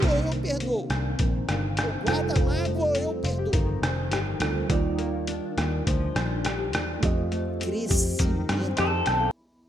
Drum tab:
HH |xxxxxxxx|xxxxxxxx|xxxxxxxx|xxxxxxxx|
SD |---r-rrr|-----rrr|---r-rrr|-----rrr|
BD |o---o---|o---o---|o---o---|o--oo---|